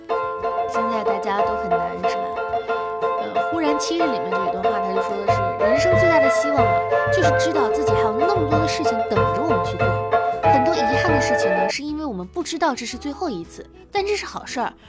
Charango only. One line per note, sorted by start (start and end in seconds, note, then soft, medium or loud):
0.09 0.41 A4 medium
0.09 0.42 C5 medium
0.09 0.42 F5 medium
0.42 0.58 A4 soft
0.42 0.57 C5 medium
0.42 0.56 F5 medium
0.57 0.73 C5 soft
0.57 0.73 F5 soft
0.74 1.04 A4 medium
0.74 1.05 C5 medium
0.74 1.06 F5 medium
1.05 1.22 A4 medium
1.05 1.22 C5 medium
1.05 1.21 F5 medium
1.22 1.37 C5 soft
1.22 1.37 F5 soft
1.38 1.69 A4 medium
1.38 1.70 C5 medium
1.38 1.70 F5 medium
1.71 1.87 A4 medium
1.71 1.87 C5 soft
1.71 1.86 F5 medium
1.87 2.02 C5 soft
1.87 2.03 F5 soft
2.03 2.35 A4 medium
2.03 2.35 C5 medium
2.03 2.36 F5 medium
2.36 2.53 A4 soft
2.36 2.52 C5 soft
2.36 2.52 F5 medium
2.53 2.68 C5 soft
2.53 2.68 F5 medium
2.68 3.00 A4 medium
2.68 3.01 C5 medium
2.68 3.01 F5 medium
3.01 3.18 A4 medium
3.01 3.17 C5 medium
3.01 3.17 F5 medium
3.18 3.34 C5 soft
3.18 3.34 F5 soft
3.35 3.64 A4 medium
3.35 3.65 C5 medium
3.35 3.66 F5 medium
3.65 3.82 A4 medium
3.65 3.82 C5 medium
3.65 3.82 F5 medium
3.83 3.99 C5 soft
3.83 3.99 F5 soft
3.99 4.30 A4 medium
3.99 4.30 C5 medium
3.99 4.31 F5 medium
4.31 4.47 A4 soft
4.31 4.45 C5 medium
4.31 4.45 F5 medium
4.46 4.63 C5 soft
4.46 4.63 F5 soft
4.63 4.93 A4 medium
4.63 4.95 C5 medium
4.63 4.95 F5 medium
4.95 5.12 A4 soft
4.95 5.10 C5 medium
4.95 5.09 F5 medium
5.11 5.26 C5 soft
5.11 5.27 F5 medium
5.27 5.58 A4 medium
5.27 5.58 C5 medium
5.27 5.59 F5 medium
5.59 5.76 A4 soft
5.59 5.74 C5 soft
5.59 5.74 F5 medium
5.75 5.91 C5 soft
5.75 5.91 F5 medium
5.91 6.22 A4 medium
5.91 6.24 C5 medium
6.23 6.41 A4 medium
6.23 6.41 C5 medium
6.23 6.40 F5 medium
6.41 6.57 C5 soft
6.41 6.57 F5 soft
6.58 6.90 A4 medium
6.58 6.90 C5 medium
6.58 6.91 F5 medium
6.91 7.07 A4 medium
6.91 7.06 C5 medium
6.91 7.06 F5 medium
7.07 7.22 C5 soft
7.07 7.23 F5 soft
7.22 7.53 A4 medium
7.22 7.54 C5 medium
7.22 7.54 F5 medium
7.54 7.71 A4 soft
7.54 7.70 C5 medium
7.54 7.70 F5 medium
7.71 7.86 C5 soft
7.71 7.86 F5 soft
7.87 8.18 A4 medium
7.87 8.19 C5 medium
7.87 8.19 F5 medium
8.19 8.35 A4 medium
8.19 8.34 C5 medium
8.19 8.33 F5 medium
8.34 8.50 C5 soft
8.34 8.51 F5 medium
8.51 8.83 A4 medium
8.51 8.84 C5 medium
8.51 8.84 F5 medium
8.84 9.00 A4 medium
8.84 8.99 C5 medium
8.84 8.98 F5 medium
8.99 9.15 C5 soft
8.99 9.15 F5 medium
9.16 9.48 A4 medium
9.16 9.48 C5 medium
9.16 9.48 F5 medium
9.49 9.65 A4 medium
9.49 9.64 C5 medium
9.49 9.63 F5 medium
9.65 9.79 C5 soft
9.65 9.79 F5 medium
9.79 10.10 A4 medium
9.79 10.11 C5 medium
9.79 10.12 F5 medium
10.11 10.28 A4 medium
10.11 10.27 C5 medium
10.11 10.26 F5 medium
10.27 10.43 C5 soft
10.27 10.43 F5 soft
10.43 10.73 E4 medium
10.43 10.74 A4 medium
10.43 10.76 B4 medium
10.43 10.73 E5 medium
10.43 10.73 G#5 medium
10.74 10.92 E4 medium
10.74 10.91 A4 medium
10.74 10.91 E5 medium
10.74 10.90 G#5 medium
10.91 11.08 E4 soft
10.91 11.07 A4 soft
10.91 11.08 G#5 soft
11.08 11.40 E4 medium
11.08 11.41 A4 medium
11.08 11.40 B4 medium
11.08 11.40 E5 medium
11.08 11.41 G#5 medium
11.41 11.57 E4 medium
11.41 11.55 A4 medium
11.41 11.57 E5 medium
11.41 11.54 G#5 medium
11.55 11.71 E4 soft
11.55 11.71 A4 soft
11.55 11.71 G#5 soft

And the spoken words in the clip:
现在大家都很难，是吧？呃，忽然七日里面就有段话，他就说的是，人生最大的希望啊，就是知道自己还有那么多的事情等着我们去做。很多遗憾的事情呢，是因为我们不知道这是最后一次，但这是好事儿。